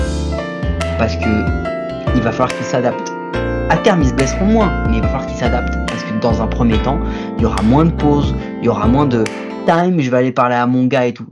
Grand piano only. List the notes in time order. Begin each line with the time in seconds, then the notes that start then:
0.32 E5
0.38 D5
0.80 E5
1.23 F5
1.65 E5
2.07 D5
2.49 C5
2.91 A#4
3.34 C5
3.76 D5
4.18 E5
4.60 F5
5.03 E5
5.45 F5
5.88 D5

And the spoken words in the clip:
Parce que il va falloir qu'ils s'adaptent. À terme, ils se blesseront moins, mais il va falloir qu'ils s'adaptent. Parce que dans un premier temps, il y aura moins de pauses, il y aura moins de time, je vais aller parler à mon gars et tout.